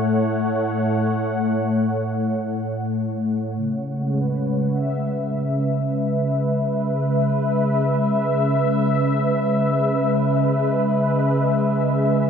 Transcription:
analog synth pad
Already playing: A2 A3 C#5 F#5
3.57 C#3
3.94 G#3
4.13 B4
4.72 E5

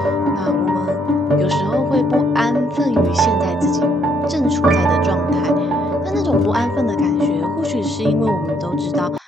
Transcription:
felt piano
Already playing: G2 D5 A#5
0.05 D5
0.26 D4
0.46 D4 D5
0.67 A#5
0.88 D5
1.08 D4
1.30 D3 D5
1.51 A#5
1.73 D5
1.93 D4
2.13 D4 D5
2.35 A#5
2.55 D5
2.77 D4
2.96 F2 D5
3.18 A5
3.40 D5
3.61 D4
3.82 D4 D5
4.03 A5
4.24 D5
4.44 D4
4.64 F2 D5 D6 A6
4.70 D7
4.85 A5
5.07 D5
5.28 D4
5.48 D4 D5
5.71 A5
5.92 D5
6.13 D4
6.33 G2 D5
6.54 A#5
6.77 D5
6.98 D4
7.20 D4 D5
7.43 A#5
7.63 D5
7.84 D4
8.05 D3 D5
8.27 A#5
8.48 D5
8.72 D4
8.94 D4 D5

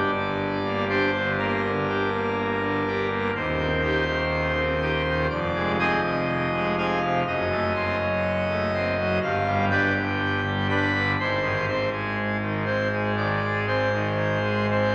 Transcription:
pipe organ
Already playing: G1 G2 D4 G4 D5
0.15 D3
0.65 A#3
0.89 D4 G4 C5
1.15 D3
1.39 A#3 A#4
1.64 D3
1.89 D4 G4
2.13 A#3
2.61 D3
2.87 D4 G4
3.10 A#3
3.35 D#1 D#2 C5
3.59 C4
3.82 D#4 G4
4.08 D#3
4.57 C4
4.81 D#4 G4
5.07 D#3
5.30 F1 F2 D5
5.55 G#3
5.79 C4 G#4 D#5
6.04 C3
6.53 G#3
6.78 C4 G#4 F5
7.02 C3
7.27 F#1 F#2 D#5
7.51 A3
7.75 C4 C5
8.00 F#3
8.50 A3
8.74 C4 C5
8.98 F#3
9.23 G1 G2 F5
9.47 G3
9.71 D4 B4 G5
9.96 D3
10.45 G3
10.70 D4 B4 B5
10.94 D3
11.19 G#1 G#2 C5
11.43 D#3
11.67 C4 C5
11.92 G#3
12.41 D#3
12.65 C4 C5
12.92 G#3
13.17 D#3 D5
13.44 G#3
13.67 C4 C5
13.93 D#3
14.43 G#3
14.69 C4 C5

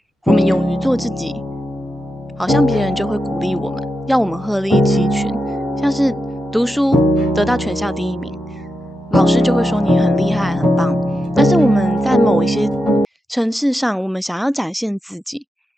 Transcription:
felt piano
0.26 C#2 C#3 F3 D#4 C#5
2.47 C#2 C#3 G#3 C#4 A#4
4.70 C#2 C#3 G#3 F#4 A#4
6.92 D#2 D#3 F#3 D#4 C#5
9.13 C#2 C#3 F3 D#4 C#5
9.88 F3 D#4 C#5
10.63 F3 D#4 C#5
11.36 C#2 C#3 G#3 C#4 A#4
12.11 G#3 C#4 A#4
12.86 G#3 C#4 A#4

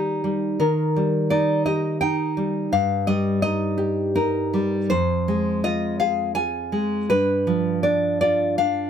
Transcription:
nylon-string guitar
Already playing: D#3 G3 D#4 G4
0.24 G3
0.60 D#3 A#4
0.96 G3
1.30 D#4 D5
1.66 G4 D#5
2.01 D#4 G5
2.37 G3
2.72 G2 F5
3.07 G3 D#5
3.42 D#4 D#5
3.78 G4
4.15 D#4 A#4
4.54 G3
4.90 F2 C5
5.28 G#3
5.64 F4 D#5
6.00 G#4 F5
6.35 F4 G#5
6.72 G#3
7.10 G2 B4
7.47 F3
7.83 D4 D5
8.21 F4 D5
8.58 D4 F5

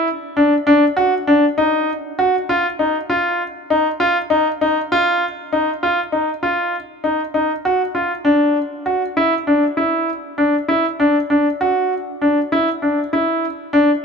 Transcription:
grand piano
0.37 D4
0.67 D4
0.97 F#4
1.27 D4
1.58 D#4
2.19 F#4
2.49 F4
2.79 D#4
3.10 F4
3.70 D#4
4.00 F4
4.30 D#4
4.61 D#4
4.92 F4
5.53 D#4
5.83 F4
6.12 D#4
6.43 F4
7.04 D#4
7.34 D#4
7.65 F#4
7.95 F4
8.25 D4
8.86 F#4
9.17 E4
9.47 D4
9.77 E4
10.38 D4
10.68 E4
11.00 D4
11.30 D4
11.61 F#4
12.22 D4
12.52 E4
12.82 D4
13.13 E4
13.73 D4

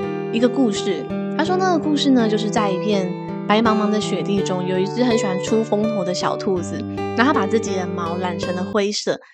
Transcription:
steel-string acoustic guitar
Already playing: G3 G4
0.03 D#3 F4
0.39 F4
0.76 G4
1.10 G3
1.46 D3
1.83 D#3
2.19 E3 G4
2.57 B4
2.93 A4
3.28 G3
3.65 F#3 G4
4.02 E3
4.37 D3 A4
4.74 F#4
5.11 B4
5.47 D4 C5
5.84 D5
6.21 F#4
6.56 G2 G4
6.98 G4
7.34 A4
7.67 G3 G4
8.06 B4
8.43 C5

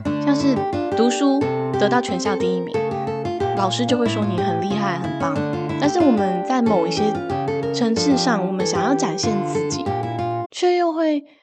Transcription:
nylon-string guitar
0.05 D3 A3 D4
0.40 E4
0.56 G4
0.73 D4 F4
0.91 G4
1.41 C3 C4 A4
1.73 G4
2.08 C4
2.25 A4
2.40 A#4
2.74 C#3 A3 A4
2.91 G4
3.07 A4
3.25 F4
3.40 A#2 G4
3.57 F4
3.89 D4
4.06 A2 E4
4.22 F4
4.38 G4
4.70 C#3 F4
5.04 E4
5.20 C#4
5.36 D3 A3 D4
5.53 F4
5.69 E4
5.84 G4
6.00 D4 F4
6.17 G4
6.66 E3 C#4 A4
6.97 G4
7.15 F4
7.30 C#3 G4
7.48 A4
7.63 A#4
7.96 F3 D4 A4
8.11 G4
8.60 E3 A4
8.75 G4
9.23 D3 F4
9.55 A4
9.72 F4
9.86 A#2 G4
10.03 E4
10.18 F4

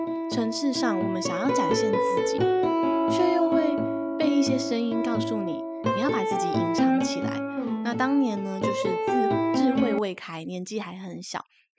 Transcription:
steel-string acoustic guitar
Already playing: A2
0.07 E4
0.32 A2
0.75 E4
1.01 A2
1.25 C#5
1.45 C#4
1.49 B4
1.69 A2 A4
1.93 B4
2.17 A4
2.38 A2 F#4
2.63 E4
2.83 C#4
3.08 A2
3.52 C#4
3.78 A2
4.22 C#4
4.46 A2
4.91 E4
5.15 A2
5.84 A2 C5
6.09 A4
6.31 G4
6.54 A2 E4
6.78 C4
7.00 C#4
7.22 A2
7.67 A3
7.92 A2 A4
8.37 A4
8.61 A2 C5
8.85 A4
9.07 G4
9.30 A2 E4
9.54 C4
9.75 A3 C#4

